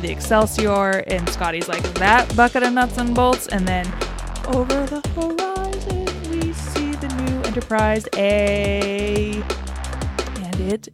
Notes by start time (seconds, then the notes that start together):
Already playing: D2
0.07 closed hi-hat
0.24 cross-stick, closed hi-hat
0.41 D2, kick, closed hi-hat
0.58 snare, closed hi-hat
0.67 kick, closed hi-hat
0.76 closed hi-hat
0.83 closed hi-hat
0.93 closed hi-hat
1.10 A1, closed hi-hat
1.19 cross-stick, closed hi-hat
1.27 snare, closed hi-hat
1.44 closed hi-hat
1.61 snare, closed hi-hat
1.73 snare
1.79 kick, snare, closed hi-hat
1.84 snare, closed hi-hat
1.88 snare
1.96 A1, snare, closed hi-hat
2.04 kick, snare, closed hi-hat
2.13 closed hi-hat
2.19 snare
2.21 snare, closed hi-hat
2.30 G1, kick, closed hi-hat, crash
2.47 closed hi-hat
2.56 cross-stick, closed hi-hat
2.64 snare, closed hi-hat
2.72 snare
2.81 G1, closed hi-hat
2.90 closed hi-hat
2.98 cross-stick, closed hi-hat
3.07 closed hi-hat
3.15 kick, closed hi-hat
3.33 snare, closed hi-hat
3.42 closed hi-hat
3.50 F1, closed hi-hat
3.58 closed hi-hat
3.67 kick, closed hi-hat
3.84 closed hi-hat
3.93 cross-stick
4.01 snare, closed hi-hat
4.18 closed hi-hat
4.27 closed hi-hat
4.35 closed hi-hat
4.44 cross-stick, closed hi-hat
4.52 kick, snare, closed hi-hat
4.69 snare, closed hi-hat
4.79 cross-stick
4.87 cross-stick, closed hi-hat
4.96 closed hi-hat
5.04 G1, kick, closed hi-hat
5.21 closed hi-hat
5.30 cross-stick, closed hi-hat
5.38 snare, closed hi-hat
5.47 snare
5.56 G1, closed hi-hat
5.64 closed hi-hat
5.73 cross-stick, closed hi-hat
5.81 closed hi-hat
5.89 kick, closed hi-hat
6.07 D2, snare, closed hi-hat
6.16 closed hi-hat
6.24 closed hi-hat
6.33 closed hi-hat
6.41 kick, closed hi-hat
6.58 closed hi-hat
6.67 cross-stick
6.75 snare, closed hi-hat
6.93 closed hi-hat
7.01 closed hi-hat
7.10 closed hi-hat
7.19 cross-stick, closed hi-hat
7.27 kick, snare, closed hi-hat
7.35 snare
7.44 G1, snare, closed hi-hat
7.53 kick, cross-stick
7.61 cross-stick, closed hi-hat
7.70 closed hi-hat
7.79 D2, kick, closed hi-hat
7.96 closed hi-hat
8.04 cross-stick, closed hi-hat
8.12 snare, closed hi-hat
8.22 snare
8.30 D2, closed hi-hat
8.39 closed hi-hat
8.47 cross-stick, closed hi-hat
8.56 closed hi-hat
8.64 kick, closed hi-hat
8.81 snare, closed hi-hat
8.90 closed hi-hat
8.98 C2, closed hi-hat
9.07 closed hi-hat
9.16 kick, closed hi-hat
9.32 closed hi-hat
9.41 cross-stick
9.50 snare, closed hi-hat
9.67 closed hi-hat
9.76 closed hi-hat
9.84 closed hi-hat
9.93 cross-stick, closed hi-hat
10.01 kick, snare, closed hi-hat
10.18 snare, closed hi-hat
10.27 cross-stick
10.36 cross-stick, closed hi-hat
10.44 closed hi-hat
10.53 D2, kick, closed hi-hat